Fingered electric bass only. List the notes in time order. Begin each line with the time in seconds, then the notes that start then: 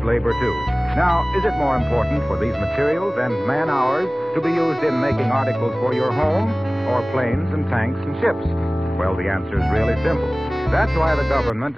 Already playing: C2
0.67 B1
1.78 D2
5.12 A2
6.23 G2
7.33 F#2
8.45 E2
9.56 D2
10.67 C2